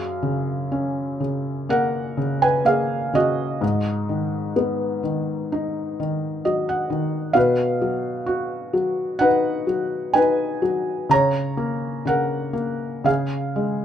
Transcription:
0.00 3.58 F#2 soft
0.00 1.67 G#4 soft
0.00 1.66 F5 medium
0.23 1.19 C#3 soft
0.72 2.62 C#4 soft
1.20 2.16 C#3 soft
1.69 2.63 A#3 soft
1.69 2.39 A#4 medium
1.69 2.45 F#5 medium
2.17 3.12 C#3 soft
2.42 2.65 B4 medium
2.42 2.65 G#5 medium
2.65 3.59 A#3 soft
2.65 3.11 G#4 medium
2.65 3.16 F5 medium
3.13 3.60 C#3 soft
3.13 4.53 F#4 medium
3.13 4.53 D#5 medium
3.61 7.31 G#2 medium
4.09 5.02 D#3 soft
4.56 6.41 B3 soft
5.03 5.98 D#3 soft
5.52 7.31 D#4 soft
6.00 6.88 D#3 soft
6.45 7.33 F#3 soft
6.45 6.66 D#5 medium
6.69 7.32 F#5 medium
6.90 7.34 D#3 soft
7.33 11.06 B2 medium
7.33 9.17 B4 medium
7.33 9.25 F5 medium
7.82 8.72 F#3 soft
8.26 10.11 F#4 medium
8.73 9.65 F#3 medium
9.19 10.14 D#4 medium
9.19 10.12 B4 medium
9.19 10.18 F#5 medium
9.67 10.60 F#3 soft
10.13 11.07 D#4 medium
10.13 11.07 B4 medium
10.13 11.12 G#5 medium
10.62 11.09 F#3 soft
11.09 12.04 C#3 medium
11.09 12.04 C#5 medium
11.09 12.02 A#5 medium
11.57 12.52 A#3 soft
12.05 13.02 C#3 soft
12.05 13.03 A#4 medium
12.05 13.09 F#5 medium
12.53 13.03 A#3 soft
13.04 13.85 C#3 medium
13.04 13.85 G#4 medium
13.04 13.85 F5 medium
13.56 13.85 G#3 soft

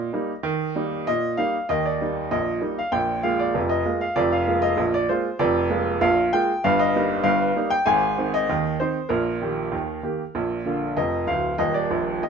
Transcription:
0.00 1.06 D#5 medium
0.13 0.30 G3 soft
0.13 0.31 A#3 soft
0.13 0.31 D#4 soft
0.43 0.71 D#3 medium
0.75 0.93 G3 soft
0.75 0.93 A#3 medium
0.75 0.93 D#4 medium
1.07 1.34 A#2 medium
1.07 1.39 D#5 medium
1.37 1.55 G3 soft
1.37 1.56 A#3 soft
1.37 1.56 D#4 medium
1.37 1.69 F5 medium
1.69 1.96 D#2 medium
1.69 1.96 D#3 medium
1.69 1.85 D#5 medium
1.86 2.32 D5 medium
2.01 2.18 G3 soft
2.01 2.19 A#3 soft
2.01 2.19 D#4 soft
2.31 2.58 A#1 medium
2.31 2.58 A#2 medium
2.31 2.78 D#5 medium
2.61 2.78 G3 soft
2.61 2.79 A#3 soft
2.61 2.79 D#4 soft
2.79 2.94 F5 medium
2.92 3.19 A#1 medium
2.92 3.19 A#2 medium
2.92 3.24 G5 medium
3.23 3.41 G#3 soft
3.23 3.42 A#3 soft
3.23 3.41 F4 soft
3.23 3.39 F5 medium
3.39 3.71 D5 medium
3.54 3.81 F1 medium
3.54 3.82 F2 medium
3.69 4.01 D#5 medium
3.86 4.03 G#3 soft
3.86 4.03 A#3 soft
3.86 4.03 F4 soft
4.01 4.17 F5 medium
4.16 4.43 F1 medium
4.16 4.43 F2 medium
4.16 4.32 D5 medium
4.32 4.63 F5 medium
4.47 4.64 G#3 soft
4.47 4.64 A#3 soft
4.47 4.65 F4 medium
4.62 4.94 D#5 medium
4.77 5.04 A#1 medium
4.77 5.05 A#2 medium
4.94 5.10 D5 medium
5.09 5.27 G#3 soft
5.09 5.27 A#3 soft
5.09 5.27 F4 medium
5.09 5.40 C5 medium
5.39 5.66 F1 medium
5.39 5.66 F2 medium
5.39 6.01 D5 medium
5.70 5.87 G#3 medium
5.70 5.87 A#3 soft
5.70 5.88 F4 medium
6.01 6.28 A#1 medium
6.01 6.28 A#2 medium
6.01 6.32 F5 medium
6.33 6.50 G#3 medium
6.33 6.50 A#3 soft
6.33 6.51 F4 soft
6.33 6.64 G5 medium
6.64 6.90 G1 medium
6.64 6.90 G2 medium
6.64 6.79 F5 medium
6.79 7.25 D#5 medium
6.96 7.12 G3 medium
6.96 7.12 A#3 soft
6.96 7.12 D#4 medium
7.23 7.50 G1 medium
7.23 7.50 G2 medium
7.23 7.70 F5 medium
7.56 7.73 G3 soft
7.56 7.73 A#3 medium
7.56 7.73 D#4 medium
7.70 7.86 G5 medium
7.86 8.12 G#1 medium
7.86 8.13 G#2 medium
7.86 8.32 G#5 loud
8.18 8.35 D#3 medium
8.18 8.35 C4 soft
8.18 8.35 D#4 soft
8.34 8.80 D#5 medium
8.49 8.75 D#2 medium
8.49 8.75 D#3 medium
8.80 8.97 D#3 soft
8.80 8.97 C4 soft
8.80 8.98 D#4 medium
8.80 9.11 C5 medium
9.09 9.36 A#1 medium
9.09 9.36 A#2 medium
9.09 10.96 A#4 medium
9.42 9.59 D#3 soft
9.42 9.59 A#3 soft
9.42 9.59 G4 soft
9.72 9.99 D#2 medium
9.72 9.99 D#3 medium
10.03 10.20 D#3 soft
10.03 10.21 A#3 soft
10.03 10.21 G4 soft
10.35 10.61 A#1 medium
10.35 10.61 A#2 medium
10.66 10.83 D3 soft
10.66 10.83 A#3 soft
10.66 10.83 F4 soft
10.97 11.23 F1 medium
10.97 11.24 F2 medium
10.97 11.28 D#5 medium
11.27 11.52 D1 medium
11.27 11.53 D2 medium
11.27 11.59 F5 medium
11.58 11.84 D#1 medium
11.58 11.84 D#2 medium
11.58 11.74 D#5 medium
11.74 12.21 D5 medium
11.91 12.16 A#1 medium
12.23 12.29 D#3 soft
12.23 12.29 A#3 soft
12.23 12.29 G4 soft
12.23 12.29 D#5 medium

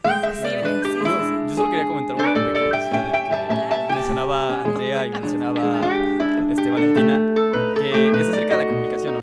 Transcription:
0.04 0.58 E2 medium
0.04 0.99 G#3 soft
0.04 0.23 G5 medium
0.23 0.42 E5 medium
0.44 0.62 D5 medium
0.62 1.16 E2 medium
0.62 1.18 D4 soft
0.62 0.82 B4 medium
0.85 1.01 G4 medium
1.00 2.32 G#3 soft
1.05 1.34 E4 medium
1.18 1.72 E2 medium
1.18 2.15 D4 soft
1.57 2.32 G#4 medium
1.77 2.31 E2 medium
2.17 2.33 D4 soft
2.17 2.35 B4 medium
2.17 2.35 D5 medium
2.35 2.89 A2 medium
2.35 3.30 G3 soft
2.35 2.53 A4 medium
2.35 2.54 D5 medium
2.54 2.72 A4 medium
2.54 2.73 D5 medium
2.73 2.91 E5 medium
2.73 2.92 G5 medium
2.91 3.46 A2 medium
2.91 3.48 C#4 soft
2.91 3.11 E5 medium
2.91 3.11 G5 medium
3.13 3.30 E5 medium
3.13 3.31 G5 medium
3.31 4.65 G3 soft
3.31 3.49 E5 medium
3.31 3.50 A5 medium
3.49 4.03 A2 medium
3.49 4.46 C#4 medium
3.49 3.68 E5 medium
3.49 3.69 A5 medium
3.71 3.88 E5 medium
3.71 3.88 A5 medium
3.89 4.64 G4 medium
3.89 4.45 A5 medium
4.09 4.62 A2 medium
4.49 4.64 C#4 soft
4.65 5.19 E2 medium
4.65 5.61 G#3 medium
5.23 5.77 E2 medium
5.23 5.80 D4 soft
5.63 6.94 G#3 soft
5.80 6.34 E2 medium
5.80 6.19 D4 soft
5.80 6.19 G4 medium
6.20 6.77 D4 soft
6.20 6.38 E4 medium
6.37 6.91 E2 medium
6.58 6.76 G4 medium
6.77 6.94 D4 soft
6.77 6.95 A4 medium
6.95 7.49 B2 medium
6.95 7.92 A3 medium
6.95 7.15 G4 medium
7.36 7.54 A4 medium
7.53 8.07 B2 medium
7.53 8.11 D#4 medium
7.53 7.72 B4 medium
7.76 7.93 A4 medium
7.93 9.20 A3 soft
7.93 8.11 G4 medium
8.12 8.65 B2 medium
8.12 9.06 D#4 soft
8.12 8.31 B4 medium
8.33 8.50 D5 medium
8.50 9.20 F#4 medium
8.50 9.20 D#5 medium
8.70 9.20 B2 medium
9.07 9.20 D#4 medium

